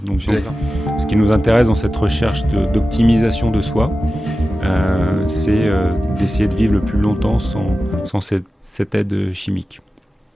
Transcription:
0.12 cello section D2, analog synth bass D2, synth arpeggio sound D3, ambient pad A3 D4 A4 F5
0.25 analog synth bass D2
0.37 analog synth bass D2, synth arpeggio sound D4
0.49 analog synth bass D3, synth arpeggio sound A3
0.61 analog synth bass D2, synth arpeggio sound D3
0.73 analog synth bass D2, synth arpeggio sound F3
0.85 analog synth bass D3, synth arpeggio sound A3, grand piano G5
0.98 analog synth bass D2, synth arpeggio sound D3
1.10 analog synth bass D2, synth arpeggio sound D4
1.22 analog synth bass D2, synth arpeggio sound D4
1.35 analog synth bass D2, synth arpeggio sound D3
1.47 analog synth bass D2, synth arpeggio sound F3
1.59 analog synth bass D2, synth arpeggio sound F3
1.71 analog synth bass D2, synth arpeggio sound D3
1.84 analog synth bass D2, synth arpeggio sound D4
1.95 analog synth bass D2, synth arpeggio sound D4
2.07 cello section D2, analog synth bass D2, synth arpeggio sound D3, ambient pad A3 D4 A4 F5, taiko, sub drop
2.20 cello section D2, analog synth bass D3, synth arpeggio sound A3
2.32 cello section D2, analog synth bass D3, synth arpeggio sound A3
2.43 analog synth bass D2, cello section D2, synth arpeggio sound D3
2.55 cello section D2, analog synth bass D2, synth arpeggio sound F3, grand piano D5
2.68 cello section D2, analog synth bass D2, synth arpeggio sound D4
2.80 cello section D2, analog synth bass D2, synth arpeggio sound D3
2.92 cello section D2, analog synth bass D2, synth arpeggio sound D4
3.04 cello section D2, analog synth bass D2, synth arpeggio sound D3
3.16 cello section D2, analog synth bass D3, synth arpeggio sound A3
3.28 cello section D2, analog synth bass D2, synth arpeggio sound D4
3.41 cello section D2, analog synth bass D2, synth arpeggio sound D3
3.53 cello section D2, analog synth bass D2, synth arpeggio sound F3
3.65 cello section D2, analog synth bass D3, synth arpeggio sound A3
3.77 cello section D2, analog synth bass D2, synth arpeggio sound D3
3.89 cello section D2, analog synth bass D2, synth arpeggio sound D4
4.01 cello section D#2, analog synth bass D#2, synth arpeggio sound D#3, ambient pad A#3 D#4 G4 D#5
4.13 cello section D#2, analog synth bass D#3, synth arpeggio sound A#3
4.26 cello section D#2, analog synth bass D#3, synth arpeggio sound A#3
4.38 cello section D#2, analog synth bass D#2, synth arpeggio sound D#3
4.50 cello section D#2, analog synth bass D#2, synth arpeggio sound G3
4.62 cello section D#2, analog synth bass D#2, synth arpeggio sound D#4
4.74 cello section D#2, analog synth bass D#2, synth arpeggio sound D#3
4.87 cello section D#2, analog synth bass D#2, synth arpeggio sound D#4
4.99 cello section D#2, analog synth bass D#2, synth arpeggio sound D#3
5.11 cello section D#2, analog synth bass D#3, synth arpeggio sound A#3
5.24 cello section D#2, analog synth bass D#2, synth arpeggio sound D#4
5.35 cello section D#2, analog synth bass D#2, synth arpeggio sound D#3
5.48 cello section D#2, analog synth bass D#2, synth arpeggio sound G3
5.60 cello section D#2, analog synth bass D#3, synth arpeggio sound A#3
5.72 cello section D#2, analog synth bass D#2, synth arpeggio sound D#3, grand piano F5
5.84 cello section D#2, analog synth bass D#2, synth arpeggio sound D#4
5.96 cello section C2, analog synth bass C2, synth arpeggio sound C3, ambient pad E3 C5, taiko
6.08 cello section C2, analog synth bass C3, synth arpeggio sound G3
6.20 cello section C2, analog synth bass C3, synth arpeggio sound G3
6.33 cello section C2, analog synth bass C2, synth arpeggio sound C3
6.45 cello section C2, analog synth bass C2, synth arpeggio sound E3
6.58 analog synth bass C2, cello section C2, synth arpeggio sound A#3
6.70 analog synth bass C2, cello section C2, synth arpeggio sound C3
6.82 cello section C2, analog synth bass C2, synth arpeggio sound A#3
6.94 cello section C2, analog synth bass C2, synth arpeggio sound C3
7.07 cello section C2, analog synth bass C3, synth arpeggio sound G3
7.19 cello section C2, analog synth bass C2, synth arpeggio sound A#3
7.31 cello section C2, analog synth bass C2, synth arpeggio sound C3
7.44 cello section C2, analog synth bass C2, synth arpeggio sound E3
7.56 cello section C2, analog synth bass C3, synth arpeggio sound G3
7.67 cello section C2, analog synth bass C2, synth arpeggio sound C3
7.80 cello section C2, analog synth bass C2, synth arpeggio sound A#3
7.92 cello section F2, analog synth bass F2, synth arpeggio sound F3, ambient pad A3 F4 A4, grand piano D4 D5
8.04 cello section F2, analog synth bass F3, synth arpeggio sound C4

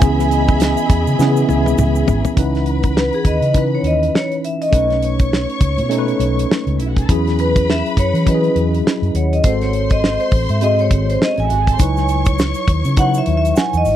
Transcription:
Already playing: tine electric piano C#4 F#4 G#4, string section G#4 E5 B5, vibraphone G#5
0.00 fingered electric bass C#2, tine electric piano E3 B3 C#4 G#4, kick, closed hi-hat, shaker
0.19 snare, shaker
0.31 vibraphone D#5, closed hi-hat, shaker
0.48 kick, shaker
0.60 snare, closed hi-hat, shaker
0.77 shaker
0.90 fingered electric bass E2, kick, closed hi-hat, shaker
1.07 fingered electric bass C#3, shaker
1.19 fingered electric bass C#3, tine electric piano E3 B3 C#4 G#4, snare, shaker
1.36 shaker
1.49 fingered electric bass C#2, vibraphone E5, high tom, shaker
1.66 high tom, shaker
1.78 fingered electric bass C#2, mid tom, shaker
1.95 shaker
2.07 fingered electric bass G#1, floor tom, shaker
2.25 floor tom, shaker
2.36 fingered electric bass C#2, tine electric piano E3 C#4 D#4 B4, string section B4 B5, vibraphone F#5, kick, closed hi-hat
2.55 snare, closed hi-hat
2.66 closed hi-hat
2.83 kick, closed hi-hat
2.97 vibraphone B4, snare
3.13 vibraphone G#4, closed hi-hat
3.25 fingered electric bass D#2, vibraphone D#5, kick, closed hi-hat
3.42 fingered electric bass C#3, closed hi-hat
3.54 tine electric piano E3 C#4 D#4 B4, kick, closed hi-hat
3.58 vibraphone B4
3.75 vibraphone C#5
3.83 fingered electric bass D#2, vibraphone D#5, closed hi-hat
4.03 closed hi-hat
4.15 vibraphone C#5, snare
4.32 closed hi-hat
4.44 vibraphone E5, closed hi-hat
4.62 vibraphone D#5, closed hi-hat
4.71 fingered electric bass B1, tine electric piano A3 C#4 D#4 B4, string section C#5 C#6, kick, closed hi-hat
4.90 snare, closed hi-hat
5.02 vibraphone C#5, closed hi-hat
5.19 kick, closed hi-hat
5.33 snare
5.50 closed hi-hat
5.61 fingered electric bass C#2, kick, closed hi-hat
5.78 fingered electric bass B2, closed hi-hat
5.89 tine electric piano A3 C#4 D#4 A4, closed hi-hat
5.98 tine electric piano B4
6.08 closed hi-hat
6.19 fingered electric bass B1, closed hi-hat
6.39 closed hi-hat
6.51 snare
6.67 fingered electric bass C#2, closed hi-hat
6.79 fingered electric bass B1, string section E4 E5, closed hi-hat
6.88 string section F#4 F#5
6.96 string section G#4 G#5, kick, closed hi-hat
7.03 string section A4 A5
7.09 fingered electric bass E2, tine electric piano F#3 C#4 E4 G#4, string section B4 B5, kick, closed hi-hat
7.27 snare, closed hi-hat
7.39 vibraphone B4, closed hi-hat
7.56 kick, closed hi-hat
7.70 vibraphone E5, snare
7.86 closed hi-hat
7.97 fingered electric bass F#2, vibraphone C#5, kick, closed hi-hat
8.13 fingered electric bass E3, closed hi-hat
8.25 tine electric piano F#3 C#4 E4 F#4, vibraphone B4 D#5, kick, closed hi-hat
8.34 tine electric piano G#4
8.44 closed hi-hat
8.56 fingered electric bass E2, closed hi-hat
8.74 closed hi-hat
8.87 snare
9.02 fingered electric bass F#2, closed hi-hat
9.14 fingered electric bass D#2, vibraphone C#5 F#5, closed hi-hat
9.33 vibraphone D#5, closed hi-hat
9.43 fingered electric bass G#1, tine electric piano G#3 C4 F#4 A4, string section C5 C6, vibraphone C5, kick, closed hi-hat
9.61 vibraphone C#5, snare, closed hi-hat
9.73 closed hi-hat
9.90 vibraphone D#5, kick, closed hi-hat
10.04 snare
10.20 vibraphone C5, closed hi-hat
10.31 fingered electric bass A1, kick, open hi-hat
10.49 fingered electric bass G#2, vibraphone E5, closed hi-hat
10.61 tine electric piano G#3 C4 F#4 G#4, vibraphone D#5, closed hi-hat
10.79 vibraphone C#5, closed hi-hat
10.91 fingered electric bass G#1, kick, closed hi-hat
11.10 vibraphone C5, closed hi-hat
11.22 vibraphone D#5, snare
11.30 string section C#4 C#5
11.38 fingered electric bass A1, string section D#4 D#5, vibraphone G#5, closed hi-hat
11.44 string section E4 E5
11.50 fingered electric bass G#1, string section F#4 F#5, closed hi-hat
11.59 string section G#4 G#5
11.67 string section A4 A5, kick, closed hi-hat
11.73 string section C5 C6
11.79 fingered electric bass C#2, tine electric piano F#3 D#4 E4 B4, string section C#5 C#6, kick, closed hi-hat, shaker
11.97 snare, shaker
12.08 closed hi-hat, shaker
12.25 kick, closed hi-hat, shaker
12.39 snare, shaker
12.54 closed hi-hat, shaker
12.67 fingered electric bass D#2, kick, closed hi-hat
12.85 fingered electric bass C#3, closed hi-hat, shaker
12.97 tine electric piano F#3 D#4 E4 B4, vibraphone F#5, kick, closed hi-hat, shaker
13.14 vibraphone E5, closed hi-hat, shaker
13.26 fingered electric bass D#2, closed hi-hat
13.37 vibraphone E5
13.45 closed hi-hat, shaker
13.55 vibraphone F#5 G#5, snare, shaker
13.73 fingered electric bass E2, closed hi-hat, shaker
13.77 vibraphone D#5
13.85 fingered electric bass G#1, open hi-hat, shaker

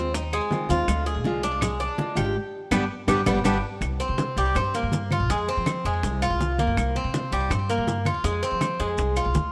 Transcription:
Already playing: upright bass D#2, nylon-string guitar G#3 C4 F4, cuban tres C4
0.14 cuban tres D#4, muted nylon-string guitar stroke, high bongo, high conga, maracas
0.33 cuban tres G#3, high bongo, high conga, claves, maracas
0.50 nylon-string guitar D#3 G#3 C4 F4, high bongo, low bongo, high conga, maracas
0.69 upright bass D#2, nylon-string guitar D#3 G#3 C4 F4, cuban tres F4, high bongo, high conga, maracas
0.88 upright bass D2, nylon-string guitar D3 G#3 D4 F4, high bongo, high conga, claves, maracas
1.06 cuban tres G#4, high conga, maracas
1.16 upright bass C2
1.24 nylon-string guitar D3 G#3 D4 F4, high bongo, high conga, maracas
1.43 nylon-string guitar G#3 D4 F4, cuban tres D4, high bongo, high conga, maracas
1.61 cuban tres G#3, muted nylon-string guitar stroke, high bongo, high conga, low conga, claves, maracas
1.80 cuban tres D4, high bongo, high conga, maracas
1.98 nylon-string guitar D3 G#3 D4 F4, high bongo, low bongo, high conga, maracas
2.15 upright bass G#1, nylon-string guitar G#3 D4 F4, cuban tres G4, high bongo, high conga, claves, maracas
2.71 upright bass G1, nylon-string guitar D3 G3 B3, cuban tres G3 B3 D4, high bongo, low conga, claves, maracas
3.08 upright bass G1, nylon-string guitar D3 G3 B3, cuban tres G3 B3 D4, high bongo, low conga, claves, maracas
3.26 upright bass G1, nylon-string guitar D3 G3 B3, cuban tres G3 B3 D4, high bongo, low conga, claves, maracas
3.44 upright bass G1, nylon-string guitar D3 G3 B3, cuban tres G3 B3 D4, high bongo, low conga, claves, maracas
3.81 upright bass C2, high bongo, high conga, claves, maracas
4.00 cuban tres C4, high conga, maracas
4.09 upright bass C3
4.18 high bongo, high conga, maracas
4.37 upright bass C2, cuban tres G3, high bongo, maracas
4.55 upright bass G2, cuban tres C4, high bongo, high conga, low conga, claves, maracas
4.74 cuban tres A#3, high bongo, high conga, maracas
4.83 upright bass G2
4.92 high bongo, low bongo, high conga, maracas
5.11 cuban tres F4, high bongo, high conga, claves, maracas
5.20 upright bass C2
5.29 upright bass F2, cuban tres G#3, high bongo, high conga, maracas
5.48 cuban tres C4, high conga
5.57 upright bass F3
5.66 high bongo, high conga, claves, maracas
5.85 upright bass F2, cuban tres G#3, high bongo, maracas
6.03 upright bass C2, high bongo, high conga, maracas
6.22 cuban tres F4, high bongo, high conga, claves, maracas
6.30 upright bass C2
6.40 high bongo, low bongo, high conga, maracas
6.58 cuban tres A#3, high bongo, high conga, maracas
6.67 upright bass G2
6.77 upright bass C2, high bongo, high conga, claves, maracas
6.95 cuban tres C4, high conga
7.04 upright bass C3
7.14 high bongo, high conga, maracas
7.32 upright bass C2, cuban tres G3, high bongo, maracas
7.50 upright bass G2, cuban tres C4, high bongo, high conga, low conga, claves, maracas
7.69 cuban tres A#3, high bongo, high conga, maracas
7.78 upright bass G2
7.87 high bongo, low bongo, high conga, maracas
8.05 cuban tres F4, high bongo, high conga, claves, maracas
8.15 upright bass D#2
8.24 upright bass F2, cuban tres G#3, high bongo, high conga, maracas
8.42 cuban tres C4, high conga, maracas
8.52 upright bass F3
8.61 high bongo, high conga, claves, maracas
8.80 upright bass F2, cuban tres G#3, high bongo, maracas
8.98 upright bass C2, high bongo, high conga, maracas
9.16 cuban tres F4, high bongo, high conga, claves, maracas
9.26 upright bass C2
9.34 upright bass D2, high bongo, low bongo, high conga, maracas

